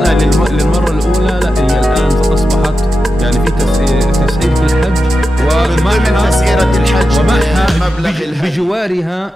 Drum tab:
SH |xxxxxxxxxxxxxxxx|xxxxxxxxxxxxxxxx|xxxxxxxxxxxxxxxx|xxxxxxxx--------|
SD |---r--r--rr-----|---r--r--r-----r|---r--r--rr-----|---r--r-o-------|
BD |----------------|----------------|----------------|--------o-------|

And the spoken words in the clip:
آه،. للم- للمرة الأولى لا هي الآن أصبحت يعني في تس- آه، تسعيرة الحج من ضمن تسعيرة الحج آه، ومعها مبلغ بج- الهدي. بجوارها